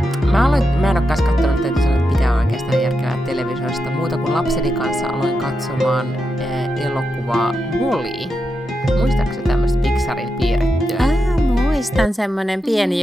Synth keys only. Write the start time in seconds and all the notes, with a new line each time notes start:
Already playing: C#3 A#3 F4
2.68 C3 G#3
2.75 F4
5.77 C3 G#3
5.84 F4
8.84 C3 G#3
8.91 F4
11.92 C3 G#3
11.99 F4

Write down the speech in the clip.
mä, aloin, mä en ole kanssa katsonut, täytyy sanoa, että mitään oikeastaan järkevää televisiosta. Muuta kuin lapseni kanssa aloin katsomaan äh, elokuvaa Wall-E. Muistaaksä tämmöistä Pixarin piirrettyä? Ah, muistan semmoinen pieni mm.